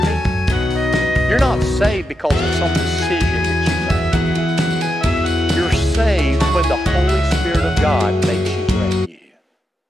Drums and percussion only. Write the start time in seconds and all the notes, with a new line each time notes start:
0.02 snare, open hi-hat
0.25 kick, open hi-hat
0.47 kick, open hi-hat
0.71 open hi-hat
0.93 snare, open hi-hat
1.15 kick, open hi-hat
1.39 kick, open hi-hat
1.62 kick, open hi-hat
1.84 kick, crash
2.30 kick, crash, tambourine
2.42 tambourine
2.53 ride
2.65 snare, tambourine
2.75 snare, ride, tambourine
2.89 tambourine
2.98 ride, tambourine
3.21 kick, ride, tambourine
3.34 tambourine
3.44 ride, tambourine
3.56 tambourine
3.66 snare, ride, tambourine
3.80 snare
3.90 kick, ride, tambourine
4.02 tambourine
4.13 kick, ride, tambourine
4.26 tambourine
4.35 ride
4.49 tambourine
4.58 snare, ride, tambourine
4.71 tambourine
4.81 ride, tambourine
5.04 kick, ride, tambourine
5.17 tambourine
5.26 ride, tambourine
5.39 tambourine
5.49 snare, ride, tambourine
5.62 snare
5.72 kick, ride, tambourine
5.84 tambourine
5.95 ride, tambourine
6.08 tambourine
6.19 ride
6.30 snare, tambourine
6.40 snare, ride, tambourine
6.51 tambourine
6.63 ride, tambourine
6.86 kick, ride, tambourine
6.97 tambourine
7.09 ride, tambourine
7.21 tambourine
7.31 snare, ride, tambourine
7.55 kick, ride, tambourine
7.67 tambourine
7.77 kick, ride, tambourine
7.88 tambourine
7.99 ride, tambourine
8.22 snare, ride, tambourine
8.33 tambourine
8.45 ride, tambourine
8.57 tambourine
8.68 kick, ride, tambourine
8.91 ride, tambourine
9.03 tambourine